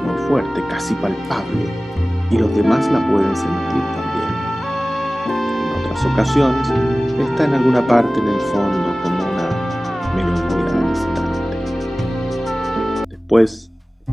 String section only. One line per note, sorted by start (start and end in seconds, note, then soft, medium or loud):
0.06 2.32 F3 medium
0.06 2.32 C4 medium
0.06 2.32 G4 medium
0.06 2.32 A#4 medium
2.34 5.25 E3 medium
2.34 5.25 C#4 medium
2.34 7.85 G4 medium
2.34 7.85 A5 medium
5.27 12.73 F3 medium
5.27 7.85 A#3 medium
7.88 12.73 C4 medium
7.88 10.46 D4 medium
7.88 10.46 A4 medium
10.50 12.75 A#3 medium
10.50 13.05 G4 medium
12.77 13.05 E3 medium
12.77 13.05 A3 medium
12.77 13.05 C#4 medium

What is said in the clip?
muy fuerte, casi palpable, y los demás la pueden sentir también. En otras ocasiones está en alguna parte en el fondo como una melodía distante. Después,